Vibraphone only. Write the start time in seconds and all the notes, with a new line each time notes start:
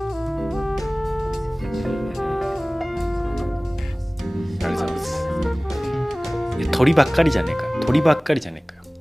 0.36 A3 D4 G4 B4
1.60 A3 D4 G4 B4
1.73 A3 D4 G4 B4
3.24 B3 D4 F4 G#4
4.19 F3 A#3 D#4 G4
4.59 F3 A#3 D#4 A#4
5.28 F3 A#3 D#4 F4
6.51 F3 A#3 D#4 G4
7.73 A3 C4 D#4 F#4